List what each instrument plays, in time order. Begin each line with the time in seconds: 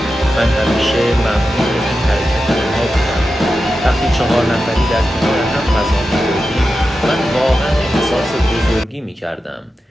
Already playing: tonewheel organ C4 G4 D5, lead electric guitar C5
0.00 picked electric bass C2, distorted electric guitar C3 G3 C4, open hi-hat
0.20 picked electric bass C2, distorted electric guitar C3 G3 C4, kick, open hi-hat
0.43 picked electric bass C2, distorted electric guitar C3 G3 C4, kick, open hi-hat
0.65 picked electric bass C2, distorted electric guitar C3 G3 C4, snare, open hi-hat
0.88 distorted electric guitar C3 G3 C4, open hi-hat
1.11 picked electric bass C2, distorted electric guitar C3 G3 C4, kick, open hi-hat
1.34 picked electric bass C2, distorted electric guitar C3 G3 C4, kick, open hi-hat
1.57 picked electric bass C2, distorted electric guitar C3 G3 C4, lead electric guitar G5, snare, open hi-hat
1.79 picked electric bass C2, distorted electric guitar C3 G3 C4, lead electric guitar A5, open hi-hat
2.03 picked electric bass C2, distorted electric guitar C3 G3 C4, kick, open hi-hat
2.25 picked electric bass C2, distorted electric guitar C3 G3 C4, kick, open hi-hat
2.48 picked electric bass C2, distorted electric guitar C3 G3 C4, lead electric guitar G5, snare, open hi-hat
2.71 picked electric bass C2, distorted electric guitar C3 G3 C4, lead electric guitar E5, open hi-hat
2.93 picked electric bass F1, distorted electric guitar F2 C3 F3, tonewheel organ F3, lead electric guitar F5, kick, crash
3.15 picked electric bass F1, distorted electric guitar F2 C3 F3, kick, open hi-hat
3.38 picked electric bass F1, distorted electric guitar F2 C3 F3, snare, open hi-hat
3.62 picked electric bass F1, distorted electric guitar F2 C3 F3, open hi-hat
3.83 picked electric bass F1, distorted electric guitar F2 C3 F3, kick, open hi-hat
4.06 picked electric bass F1, distorted electric guitar F2 C3 F3, kick, open hi-hat
4.30 picked electric bass F1, distorted electric guitar F2 C3 F3, snare, open hi-hat
4.53 distorted electric guitar F2 C3 F3, lead electric guitar A5, open hi-hat
4.74 picked electric bass F1, distorted electric guitar F2 C3 F3, tonewheel organ F4, lead electric guitar B5, kick, open hi-hat
4.97 picked electric bass F1, distorted electric guitar F2 C3 F3, lead electric guitar A5, kick, open hi-hat
5.19 picked electric bass F1, distorted electric guitar F2 C3 F3, snare, open hi-hat
5.24 lead electric guitar F#5
5.43 picked electric bass F1, distorted electric guitar F2 C3 F3, open hi-hat
5.48 lead electric guitar A5
5.66 picked electric bass F1, distorted electric guitar F2 C3 F3, lead electric guitar B5, kick, open hi-hat
5.89 picked electric bass F1, distorted electric guitar F2 C3 F3, lead electric guitar A5, kick, open hi-hat
6.11 picked electric bass F1, distorted electric guitar F2 C3 F3, lead electric guitar F#5, snare, open hi-hat
6.35 picked electric bass F#1, distorted electric guitar F2 C3 F3, lead electric guitar G5, open hi-hat
6.56 picked electric bass G1, distorted electric guitar G2 D3 G3, tonewheel organ G3 D4 A4, kick, crash
6.80 picked electric bass G1, distorted electric guitar G2 D3 G3, kick, open hi-hat
7.03 picked electric bass G1, distorted electric guitar G2 D3 G3, lead electric guitar G5, snare, open hi-hat
7.19 lead electric guitar D5
7.25 picked electric bass G1, distorted electric guitar G2 D3 G3, open hi-hat
7.34 lead electric guitar E5
7.47 picked electric bass G1, distorted electric guitar G2 D3 G3, lead electric guitar G5, kick, open hi-hat
7.65 lead electric guitar D5
7.70 picked electric bass G1, distorted electric guitar G2 D3 G3, kick, open hi-hat
7.81 lead electric guitar E5
7.94 picked electric bass B1, distorted electric guitar G2 D3 G3, lead electric guitar G5, snare, open hi-hat
8.12 distorted electric guitar G2, lead electric guitar D5
8.16 distorted electric guitar D3 G3, open hi-hat
8.25 lead electric guitar E5
8.38 picked electric bass A1, distorted electric guitar A2 E3 A3, tonewheel organ A3 E4 B4, lead electric guitar G5, kick, open hi-hat
8.55 lead electric guitar C5
8.61 picked electric bass A1, distorted electric guitar A2 E3 A3, kick, open hi-hat
8.68 lead electric guitar E5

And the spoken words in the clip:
من همیشه ممنون این حرکت آنها بودم. وقتی چهار نفری در کنار هم غذا می خوردیم من واقعا احساس بزرگی می کردم